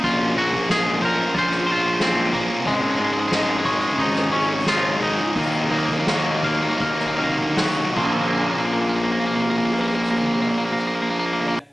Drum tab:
CC |x---x---x---x---|x---x---x---x---|x---x---x---x-x-|----------------|
SD |----o----o--o---|----o----o--o---|----o----o--o---|----------------|
BD |o--o--o-o-----o-|o-----o-o-----o-|o--o--o-o-----o-|----------------|